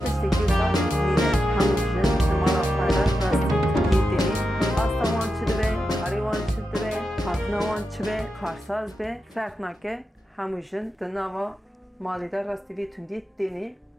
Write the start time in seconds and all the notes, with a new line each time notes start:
Already playing: C5 F5 G5 D#6
0.06 C#2 G#5, closed hi-hat
0.32 E2 C6, kick, snare, closed hi-hat
0.48 F2 G3 A#3 D4 G4 A#4 D6, kick, closed hi-hat
0.74 G#3 A#3 D4 F4 G#4 A#4, snare, closed hi-hat
0.90 D2 G#3 G#4, closed hi-hat
1.16 G#3 A#3 D4 F4 A#4 C5, snare, closed hi-hat
1.32 A#1 G#3 D4 G#4, kick, closed hi-hat
1.60 C2 G#3 A#3 D4 F4 G4, snare, closed hi-hat
1.75 A#1 G#3 G#4, closed hi-hat
2.01 D2 G3 G#3 A#3 C#4 D4 F4 G4 A#4, kick, snare, closed hi-hat
2.20 D#2 D#3 D#5 G5 C#6, kick, closed hi-hat
2.46 G3 A#3 C#4 D#4 A#4, snare, closed hi-hat
2.63 C#2, closed hi-hat
2.88 C2 G3 A#3 C#4 D#4 A#4, kick, snare, closed hi-hat
3.05 A#1, kick, snare
3.20 snare
3.31 C#2 G3 A#3 C#4 D#4 A#4, high tom
3.41 high tom
3.48 D#2 G#3 C#4 G#4, mid tom
3.63 mid tom
3.74 G1 G3 A#3 C#4 D#4 F4, floor tom
3.84 G#3 C4 D#4 G#4, floor tom
3.91 G#1 G#2 G#3 D#5 G5 C6, kick, closed hi-hat
4.17 G#3 C4 D#4 G4 C5, snare, closed hi-hat
4.26 A#3 D#4 G4 A#4
4.34 G1, closed hi-hat
4.60 A#1 G#3 C4 D#4 G4 D#5, snare, closed hi-hat
4.70 C4 E4 G4 C5
4.76 C2 C3 A#4 E5 G5, kick, closed hi-hat
5.02 E2 G#3 C4 E4 G4 G#4 A#4, snare, closed hi-hat
5.20 E1, closed hi-hat
5.46 G#3 C4 E4 G4 C5, kick, snare, closed hi-hat
5.62 F1 F3 G#3 C4 F4 C5 F5 D#6, kick, closed hi-hat
5.89 G#3 C4 D#4 F4 C5, snare, closed hi-hat
6.05 C2, closed hi-hat
6.32 A#1 G#3 C4 D#4 F4 D#5, snare, closed hi-hat
6.48 G#1, kick, closed hi-hat
6.74 G#3 C4 D#4 F4 C5, snare, closed hi-hat
6.91 E1 G#3 C4 D#4 G#4, closed hi-hat
7.17 G#3 C4 D#4 F4 G#4, kick, snare, closed hi-hat
7.27 G#3 G#4
7.33 F1 A#3 D4 A#4 G#5 D6, kick, closed hi-hat
7.60 G#3 A#3 D4 F4 A#4, snare, closed hi-hat
7.76 G1, closed hi-hat
8.02 G#1 G#3 A#3 D4 F4 G4 A#4, snare, closed hi-hat
8.19 A#1 G#3 D4 G#4, kick, closed hi-hat
8.46 G#3 A#3 D4 F4 A#4, snare, closed hi-hat
8.61 D2, closed hi-hat
8.87 G3 G#3 A#3 C#4 D4 F4 G4 A#4, kick, snare, closed hi-hat
9.04 D#2 D#3 D#5 G5 C#6, kick, closed hi-hat
9.30 G3 A#3 C#4 D#4 A#4, snare, closed hi-hat
9.46 F2, closed hi-hat
9.74 D#2 G3 A#3 C#4 D#4 A#4, kick, snare, closed hi-hat
9.89 C#2, kick, closed hi-hat
10.17 G3 A#3 C#4 D#4 A#4, snare, closed hi-hat
10.32 D2, snare
10.46 snare
10.60 G3 A#3 C#4 D#4 F4, snare
10.67 snare